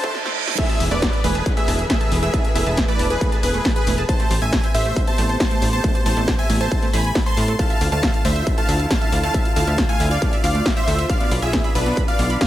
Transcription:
Already playing: A2 E3 C4 B4 C5 A5, reverse cymbal, riser
0.04 A3, kick, closed hi-hat
0.15 snare
0.26 A3, snare
0.47 A3, snare
0.58 E3 A3 E4 G#4 A4 B4 E5, kick, closed hi-hat, crash, downlifter
0.69 A5, closed hi-hat
0.80 E1, open hi-hat
0.91 E1 A3 B4 D5, closed hi-hat
1.02 A5, kick, snare, closed hi-hat
1.13 closed hi-hat
1.24 E1 A3 G#4 B4, open hi-hat
1.35 A5, closed hi-hat
1.46 kick, closed hi-hat
1.57 A3 G#4 E5, closed hi-hat
1.68 E1 A5, open hi-hat
1.79 closed hi-hat
1.90 A3 G#4 E5, kick, snare, closed hi-hat
2.01 A5, closed hi-hat
2.12 E1, open hi-hat
2.23 A3 G#4 E5, closed hi-hat
2.34 A5, kick, closed hi-hat
2.45 closed hi-hat
2.55 E1 A3 G#4 E5, open hi-hat
2.66 E1 A5, closed hi-hat
2.77 kick, snare, closed hi-hat
2.88 A3 B4 D5, closed hi-hat
2.99 E1 A5, open hi-hat
3.10 G#4 B4, closed hi-hat
3.21 A3, kick, closed hi-hat
3.32 A5, closed hi-hat
3.43 E1 G#4 B4, open hi-hat
3.54 A3, closed hi-hat
3.65 A5, kick, snare, open hi-hat
3.76 G#4 B4, closed hi-hat
3.87 E1 A3, open hi-hat
3.98 A5, closed hi-hat
4.09 C3 A3 B3 C5 A5, kick, closed hi-hat
4.20 A3, closed hi-hat
4.31 A1 C5, open hi-hat
4.42 A1 E5 G#5, closed hi-hat
4.53 A3, kick, snare, closed hi-hat
4.64 C5, closed hi-hat
4.74 A1 C5 E5, open hi-hat
4.85 A3, closed hi-hat
4.96 C5, kick, closed hi-hat
5.07 C5 A5, closed hi-hat
5.18 A1 A3, open hi-hat
5.29 C5, closed hi-hat
5.40 C5 A5, kick, snare, closed hi-hat
5.51 A3, closed hi-hat
5.62 A1 C5, open hi-hat
5.73 C5 A5, closed hi-hat
5.84 A3, kick, closed hi-hat
5.95 C5, closed hi-hat
6.06 A1 C5 A5, open hi-hat
6.17 A1 A3, closed hi-hat
6.28 C5, kick, snare, closed hi-hat
6.39 E5 G#5, closed hi-hat
6.50 A1 A3, open hi-hat
6.61 C5 A5, closed hi-hat
6.72 kick, closed hi-hat
6.83 A3, closed hi-hat
6.93 A1 C5 G#5 B5, open hi-hat
7.04 closed hi-hat
7.15 A3, kick, snare, open hi-hat
7.26 C5 A5 C6, closed hi-hat
7.37 A2, open hi-hat
7.48 A3, closed hi-hat
7.59 D3 A3 E4 F4 F5 A5, kick, closed hi-hat
7.70 E5, closed hi-hat
7.81 D2, open hi-hat
7.92 D2 A3 F5 A5, closed hi-hat
8.03 E5, kick, snare, closed hi-hat
8.14 closed hi-hat
8.25 D2 A3 C5 E5, open hi-hat
8.36 E5, closed hi-hat
8.47 kick, closed hi-hat
8.58 A3 F5 A5, closed hi-hat
8.69 D2 E5, open hi-hat
8.80 closed hi-hat
8.91 A3 F5 A5, kick, snare, closed hi-hat
9.02 E5, closed hi-hat
9.12 D2, open hi-hat
9.23 A3 F5 A5, closed hi-hat
9.34 E5, kick, closed hi-hat
9.45 closed hi-hat
9.56 D2 A3 F5 A5, open hi-hat
9.67 D2 E5, closed hi-hat
9.78 kick, snare, closed hi-hat
9.89 A3 F5 G#5, closed hi-hat
10.00 D2 E5, open hi-hat
10.11 D5 F5, closed hi-hat
10.22 A3, kick, closed hi-hat
10.33 E5, closed hi-hat
10.44 D2 D5 F5, open hi-hat
10.55 A3, closed hi-hat
10.66 E5, kick, snare, open hi-hat
10.77 C5 E5, closed hi-hat
10.88 D2 A3, open hi-hat
10.99 E5, closed hi-hat
11.09 B3 D4 D5 F5, kick, closed hi-hat
11.21 B3, closed hi-hat
11.31 B1 B5, open hi-hat
11.42 B1 G#4 E5, closed hi-hat
11.53 B3, kick, snare, closed hi-hat
11.64 B5, closed hi-hat
11.75 B1 D4 B4, open hi-hat
11.86 B3, closed hi-hat
11.97 B5, kick, closed hi-hat
12.08 D5 F5, closed hi-hat
12.19 B1 B3, open hi-hat
12.30 B5, closed hi-hat
12.41 D5 F5, kick, snare, closed hi-hat

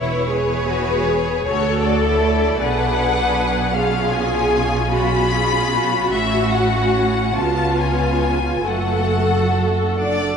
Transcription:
Already playing: E1 E2 E4 B4 C#5
0.30 G#4 B4 C#5
0.68 F#4
1.09 G#4
1.45 D2 F#4 A4 C#5
1.84 D5
2.04 E4
2.62 B1 B2 D4 G#4 B4 F#5
3.74 C#4 F4 G#4 F5
4.11 G#5
4.91 C#4 F4 F#4 B5
5.32 G#4
5.71 F#4
6.11 A1 A2 C#4 F#4 E5
6.53 F#5
7.35 C#2 C#3 B3 F4 A5
7.80 G#5
8.67 F#1 F#2 A3 F#4 A4 F#5
9.98 F#2 D4 D5

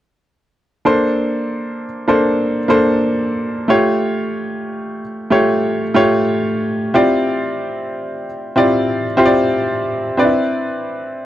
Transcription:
0.85 A#3 D4 A4 C5
2.08 A#3 D4 A4 C5
2.68 A#3 D4 A4 C5
3.68 A3 F4 G4 C#5
5.30 A3 F4 G4 C#5
5.94 A3 F4 G4 C#5
6.94 C4 E4 F4 G4 D5
8.56 C4 E4 F4 G4 D5
9.17 C4 E4 F4 G4 C5
9.25 D5
10.17 C4 D4 B4 D5
10.25 E4

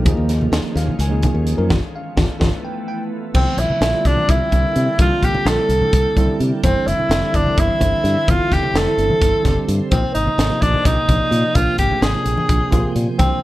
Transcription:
Already playing: D#3 F3
0.05 D#2 F3 G#3 A#3 C#4 D#4 G#4, kick, closed hi-hat, high conga, low conga
0.17 D#2
0.29 snare, closed hi-hat, low conga
0.41 low conga
0.52 D#2, snare, closed hi-hat
0.64 muted fingered electric bass stroke
0.76 D#2 F5, snare, closed hi-hat
0.89 high conga, low conga
0.99 C#2 G#5, closed hi-hat
1.09 F3 A#3 D#4 G#4
1.23 kick, closed hi-hat, low conga
1.35 D#2, low conga
1.47 closed hi-hat
1.57 F#2 F3 A#3 D#4 A#4
1.69 G1 E3 A3 B3 D4 F4 G4, kick, snare, high conga
1.96 F5
2.17 G1 D4 F4 G4, kick, snare, high conga
2.40 G1 D4 F4 G4, kick, snare, high conga
2.65 G5
2.88 G5
3.34 C2 D3 F3 G3 A#3 C4 D4 A4 G5, kick, crash, high conga, low conga
3.57 A#1 E4, closed hi-hat
3.70 muted fingered electric bass stroke, low conga
3.81 A#1, snare, closed hi-hat
3.93 D3 G3 C4 F4
4.05 C2 D4, kick, snare, closed hi-hat
4.17 high conga, low conga
4.29 C2 E4, kick, closed hi-hat
4.52 C2 D3 G3 C4 E4, kick, closed hi-hat, low conga
4.76 C3, closed hi-hat
4.98 C2 D3 G3 C4 F4, kick, closed hi-hat, high conga, low conga
5.22 A#1 G4, kick, closed hi-hat
5.35 low conga
5.45 A#1 A4, snare, closed hi-hat, low conga
5.56 D3 G3 C4 E4
5.69 C2, closed hi-hat
5.82 high conga, low conga
5.93 C2, kick, closed hi-hat
6.15 C2 D3 G3 C4 E4, kick, closed hi-hat, low conga
6.40 C3, closed hi-hat
6.63 G1 D3 E3 G3 C4 E4 C5 E5, kick, closed hi-hat, high conga, low conga
6.87 F1 E4, closed hi-hat
6.98 muted fingered electric bass stroke, low conga
7.09 F1, snare, closed hi-hat, low conga
7.21 D3 G3 C4 E4
7.34 G1 D4, kick, closed hi-hat
7.46 high conga, low conga
7.58 G1 E4, kick, closed hi-hat
7.79 G1 D3 G3 C4 D4, kick, closed hi-hat, low conga
8.04 G2, closed hi-hat
8.26 G1 D3 G3 C4 E4 F4, kick, closed hi-hat, high conga, low conga
8.40 low conga
8.51 F1 G4, kick, snare, closed hi-hat
8.63 muted fingered electric bass stroke, low conga
8.74 F1 A4, snare, closed hi-hat
8.86 D3 G3 C4 E4
8.98 G1, closed hi-hat, low conga
9.10 high conga, low conga
9.22 G1, kick, snare, closed hi-hat, low conga
9.43 G1 D3 G3 C4 G4, kick, snare, closed hi-hat, low conga
9.58 low conga
9.68 G2, closed hi-hat
9.80 low conga
9.90 A#1 C3 F3 A#3 C4 D#4 G#4 G5, kick, closed hi-hat, high conga, low conga
10.14 G#1 D#4, closed hi-hat
10.27 muted fingered electric bass stroke, low conga
10.38 G#1, snare, closed hi-hat, low conga
10.49 C3 F3 A#3 D#4
10.62 A#1 D4, kick, closed hi-hat
10.74 high conga, low conga
10.85 A#1 D#4, kick, snare, closed hi-hat, low conga
11.08 A#1 C3 F3 A#3 D5, kick, closed hi-hat, low conga
11.31 A#2, closed hi-hat
11.55 A#1 C3 F3 A#3 D4 F4, kick, closed hi-hat, high conga, low conga
11.78 G#1 G4, kick, closed hi-hat
11.90 muted fingered electric bass stroke, low conga
12.02 G#1 G#4, snare, closed hi-hat, low conga
12.14 C3 F3 A#3 D4
12.26 A#1, closed hi-hat
12.38 high conga, low conga
12.49 A#1, kick, closed hi-hat, low conga
12.71 A#1 C3 F3 A#3 F4, kick, closed hi-hat, low conga
12.96 A#2, closed hi-hat
13.18 C2 C3 F3 A#3 C4 D4 A4 A#4 G5, kick, closed hi-hat, high conga, low conga

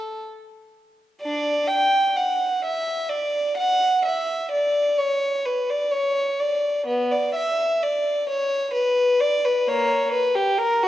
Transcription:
Already playing: A4
1.22 D4 D5
1.68 G5
2.16 F#5
2.65 E5
3.09 D5
3.57 F#5
4.05 E5
4.51 D5
4.98 C#5
5.45 B4
5.70 D5
5.91 C#5
6.39 D5
6.87 B3
7.11 D5
7.35 E5
7.83 D5
8.29 C#5
8.74 B4
9.20 D5
9.45 B4
9.68 A#3 C#5
10.12 B4
10.35 G4
10.58 A#4
10.83 F#4

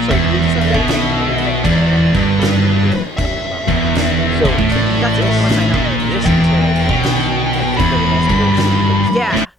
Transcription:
0.09 E1 E2 E5, kick, crash
0.61 crash
0.74 B1 B2, kick
0.88 snare, crash
1.38 crash
1.64 E1 E2 D5, kick, crash
2.14 G1 G2 B4, kick, crash
2.40 B4, snare, crash
2.92 crash
3.17 E5, kick, crash
3.67 E1 E2, kick, crash
3.95 snare, crash
4.45 D2 D3, kick, crash
4.58 A1 A2, kick
4.72 D5, crash
5.21 E5, crash
5.49 snare, crash
5.73 A#1 A#2, kick
6.00 crash
6.25 E1 E2 G5, kick, crash
6.76 crash
6.89 B1 B2, kick
7.03 snare, crash
7.53 crash
7.77 E1 E2 B5, kick, crash
8.29 G1 G2, kick, crash
8.57 snare, crash
9.07 crash
9.30 A1 A2 E5
9.35 snare

